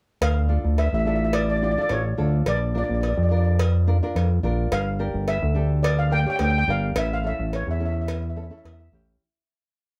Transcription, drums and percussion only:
0.22 cowbell medium
0.78 cowbell medium
1.33 cowbell medium
1.89 cowbell medium
2.46 cowbell medium
3.03 cowbell medium
3.59 cowbell medium
4.16 cowbell medium
4.72 cowbell medium
5.28 cowbell medium
5.84 cowbell medium
6.39 cowbell medium
6.96 cowbell medium
7.53 cowbell medium
8.08 cowbell medium
8.65 cowbell medium

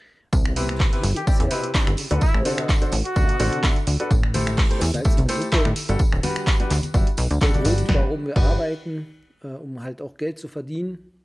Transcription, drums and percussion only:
0.33 kick loud
0.33 tambourine medium
0.45 finger snap medium
0.56 open hi-hat loud
0.56 tambourine medium
0.69 finger snap medium
0.69 closed hi-hat medium
0.79 kick loud
0.79 snare loud
0.79 clap loud
0.79 open hi-hat medium
0.93 closed hi-hat medium
1.03 open hi-hat loud
1.03 tambourine medium
1.16 closed hi-hat medium
1.16 closed hi-hat soft
1.27 kick loud
1.27 tambourine medium
1.40 closed hi-hat medium
1.40 closed hi-hat soft
1.51 snare soft
1.51 open hi-hat loud
1.51 tambourine medium
1.64 closed hi-hat medium
1.74 kick loud
1.74 snare loud
1.74 clap loud
1.74 tambourine medium
1.87 finger snap medium
1.87 closed hi-hat soft
1.97 open hi-hat loud
1.97 tambourine medium
2.11 closed hi-hat medium
2.11 closed hi-hat soft
2.21 kick loud
2.21 tambourine medium
2.34 finger snap medium
2.45 open hi-hat loud
2.45 tambourine medium
2.58 finger snap medium
2.58 closed hi-hat medium
2.69 kick loud
2.69 snare loud
2.69 clap loud
2.69 tambourine medium
2.82 closed hi-hat medium
2.92 open hi-hat loud
2.92 tambourine medium
3.05 closed hi-hat medium
3.16 kick loud
3.16 tambourine medium
3.29 closed hi-hat medium
3.39 snare soft
3.39 open hi-hat loud
3.39 tambourine medium
3.53 closed hi-hat medium
3.63 kick loud
3.63 snare loud
3.63 clap loud
3.63 tambourine medium
3.76 closed hi-hat soft
3.87 open hi-hat loud
3.87 tambourine medium
4.00 closed hi-hat medium
4.11 kick loud
4.11 tambourine soft
4.11 tambourine medium
4.23 finger snap medium
4.34 open hi-hat loud
4.34 tambourine medium
4.34 high conga medium
4.46 finger snap medium
4.46 closed hi-hat medium
4.46 tambourine medium
4.57 kick loud
4.57 snare loud
4.57 clap loud
4.57 open hi-hat medium
4.71 closed hi-hat medium
4.81 open hi-hat loud
4.81 tambourine loud
4.81 tambourine medium
4.94 closed hi-hat soft
4.94 closed hi-hat medium
4.94 tambourine medium
4.94 high conga medium
5.05 kick loud
5.05 tambourine medium
5.05 tambourine soft
5.17 closed hi-hat soft
5.28 snare medium
5.28 open hi-hat loud
5.28 tambourine medium
5.42 closed hi-hat medium
5.42 tambourine soft
5.52 kick loud
5.52 snare loud
5.52 clap loud
5.52 tambourine medium
5.52 tambourine soft
5.65 finger snap medium
5.65 closed hi-hat soft
5.65 high conga medium
5.76 open hi-hat loud
5.76 tambourine medium
5.88 closed hi-hat soft
5.88 closed hi-hat medium
5.88 tambourine medium
5.99 kick loud
5.99 tambourine soft
5.99 tambourine medium
6.12 finger snap medium
6.23 open hi-hat loud
6.23 tambourine loud
6.23 tambourine medium
6.23 high conga medium
6.36 finger snap medium
6.36 closed hi-hat medium
6.36 tambourine medium
6.47 kick loud
6.47 snare loud
6.47 clap loud
6.47 tambourine soft
6.47 tambourine medium
6.60 closed hi-hat medium
6.70 clap soft
6.70 open hi-hat loud
6.70 tambourine medium
6.83 closed hi-hat medium
6.83 tambourine medium
6.83 high conga medium
6.94 kick loud
6.94 tambourine soft
6.94 tambourine medium
7.07 closed hi-hat soft
7.17 snare soft
7.17 open hi-hat loud
7.17 tambourine loud
7.17 tambourine medium
7.31 closed hi-hat medium
7.31 tambourine medium
7.41 kick loud
7.41 snare loud
7.41 clap loud
7.41 tambourine medium
7.54 closed hi-hat soft
7.54 high conga loud
7.65 open hi-hat loud
7.65 tambourine medium
7.65 tambourine loud
7.78 closed hi-hat medium
7.78 tambourine medium
7.89 kick loud
7.89 snare medium
8.36 kick loud
8.36 crash medium

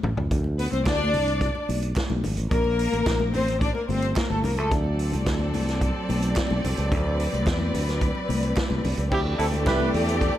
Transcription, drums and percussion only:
0.03 mid tom medium
0.03 low conga medium
0.17 floor tom medium
0.31 kick loud
0.31 closed hi-hat medium
0.31 muted conga soft
0.31 low conga medium
0.44 muted conga soft
0.59 open hi-hat medium
0.72 closed hi-hat soft
0.72 high conga medium
0.86 kick loud
0.86 snare loud
0.86 clap medium
0.86 closed hi-hat medium
0.86 muted conga soft
0.99 high conga medium
1.14 open hi-hat medium
1.14 high conga medium
1.14 low conga medium
1.28 closed hi-hat soft
1.41 kick loud
1.41 closed hi-hat soft
1.41 muted conga soft
1.55 muted conga soft
1.69 open hi-hat medium
1.69 high conga medium
1.82 closed hi-hat soft
1.96 kick loud
1.96 snare loud
1.96 clap medium
1.96 closed hi-hat medium
1.96 muted conga soft
2.10 muted conga soft
2.10 high conga medium
2.24 open hi-hat medium
2.24 low conga medium
2.37 closed hi-hat soft
2.51 kick loud
2.51 closed hi-hat medium
2.51 muted conga soft
2.51 low conga medium
2.64 muted conga soft
2.79 open hi-hat medium
2.92 closed hi-hat soft
2.92 high conga medium
3.06 kick loud
3.06 snare loud
3.06 clap medium
3.06 closed hi-hat medium
3.06 muted conga soft
3.20 high conga medium
3.34 open hi-hat medium
3.34 high conga medium
3.34 low conga medium
3.48 closed hi-hat medium
3.61 kick loud
3.61 closed hi-hat medium
3.75 muted conga soft
3.89 open hi-hat medium
3.89 high conga medium
4.02 closed hi-hat medium
4.16 kick loud
4.16 snare loud
4.16 clap medium
4.16 closed hi-hat medium
4.30 muted conga soft
4.30 high conga medium
4.44 open hi-hat medium
4.44 low conga medium
4.57 closed hi-hat soft
4.71 kick loud
4.71 closed hi-hat medium
4.71 muted conga soft
4.71 low conga medium
4.84 muted conga soft
4.99 open hi-hat medium
5.12 closed hi-hat soft
5.12 high conga medium
5.26 kick loud
5.26 snare loud
5.26 clap loud
5.26 closed hi-hat medium
5.26 muted conga soft
5.39 high conga medium
5.54 open hi-hat medium
5.54 high conga medium
5.54 low conga medium
5.69 snare soft
5.69 closed hi-hat soft
5.81 kick loud
5.81 closed hi-hat medium
6.09 open hi-hat medium
6.09 high conga medium
6.22 closed hi-hat medium
6.36 kick loud
6.36 snare loud
6.36 clap loud
6.36 closed hi-hat medium
6.50 muted conga soft
6.50 high conga medium
6.65 open hi-hat medium
6.65 low conga medium
6.77 closed hi-hat soft
6.92 kick loud
6.92 closed hi-hat medium
6.92 muted conga soft
6.92 low conga medium
7.19 open hi-hat medium
7.33 closed hi-hat soft
7.33 high conga medium
7.47 kick loud
7.47 snare loud
7.47 clap medium
7.47 closed hi-hat medium
7.47 muted conga soft
7.60 high conga medium
7.74 open hi-hat medium
7.74 high conga medium
7.74 low conga medium
7.89 snare soft
7.89 closed hi-hat medium
8.01 kick medium
8.01 closed hi-hat medium
8.01 muted conga soft
8.15 muted conga soft
8.29 open hi-hat medium
8.29 high conga medium
8.43 closed hi-hat medium
8.56 kick loud
8.56 snare loud
8.56 clap medium
8.56 closed hi-hat medium
8.56 muted conga soft
8.70 muted conga soft
8.70 high conga medium
8.85 open hi-hat medium
8.85 low conga medium
8.97 closed hi-hat soft
9.12 kick loud
9.12 crash medium
9.12 muted conga soft
9.12 low conga medium
9.39 open hi-hat medium
9.53 closed hi-hat soft
9.53 high conga medium
9.67 kick loud
9.67 snare loud
9.67 clap loud
9.67 closed hi-hat medium
9.80 muted conga soft
9.80 high conga medium
9.94 open hi-hat medium
9.94 low conga medium
10.08 closed hi-hat medium
10.21 kick loud
10.21 closed hi-hat medium
10.35 muted conga soft

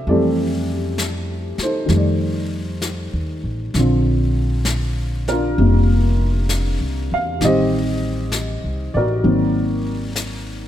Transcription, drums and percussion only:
0.06 brush sweep soft
0.98 snare soft
0.98 hi-hat pedal soft
1.58 snare soft
1.89 brush sweep soft
1.89 snare soft
2.82 snare soft
2.82 hi-hat pedal soft
3.74 brush sweep soft
3.74 snare soft
4.65 snare soft
4.65 hi-hat pedal soft
5.28 snare soft
5.58 brush sweep soft
6.49 snare soft
6.49 hi-hat pedal soft
7.41 brush sweep soft
7.41 snare soft
8.32 snare soft
8.32 hi-hat pedal soft
9.23 brush sweep soft
10.16 snare soft
10.16 hi-hat pedal medium

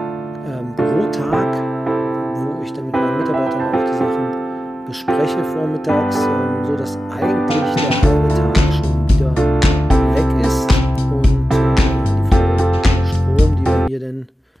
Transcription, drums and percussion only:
7.49 snare soft
7.76 snare medium
7.90 snare medium
8.03 kick medium
8.03 closed hi-hat medium
8.29 closed hi-hat medium
8.56 kick medium
8.56 snare medium
8.56 clap medium
8.56 closed hi-hat medium
8.83 closed hi-hat medium
9.09 kick medium
9.09 closed hi-hat medium
9.36 closed hi-hat medium
9.63 kick medium
9.63 snare medium
9.63 clap medium
9.63 closed hi-hat medium
9.90 kick medium
9.90 closed hi-hat medium
10.17 closed hi-hat medium
10.43 closed hi-hat medium
10.70 kick medium
10.70 snare loud
10.70 clap medium
10.70 closed hi-hat medium
10.98 closed hi-hat medium
11.24 kick medium
11.24 closed hi-hat medium
11.51 closed hi-hat medium
11.77 kick loud
11.77 snare loud
11.77 clap medium
11.77 closed hi-hat medium
12.06 closed hi-hat medium
12.32 kick medium
12.32 closed hi-hat medium
12.58 closed hi-hat medium
12.72 snare soft
12.85 kick medium
12.85 snare medium
12.85 clap medium
12.85 closed hi-hat medium
13.12 closed hi-hat medium
13.38 kick medium
13.38 closed hi-hat medium
13.65 closed hi-hat medium

